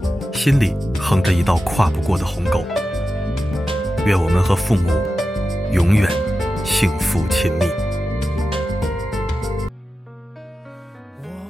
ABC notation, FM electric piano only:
X:1
M:4/4
L:1/16
Q:"Swing 16ths" 1/4=99
K:Cmix
V:1 name="FM electric piano"
[G,GAcd] [G,GAce]6 [G,GAce]8- [G,GAce] | [G,GAce] [G,GAce]6 [G,GAce]6- [G,GAce] [G,GAce]2 | [G,GBcde] [G,GBcdf]6 [G,B,Gcdf]8- [G,B,Gcdf] | [G,GABf] [G,GABf]6 [G,GBfa]6- [G,GBfa] [G,GABf]2 |]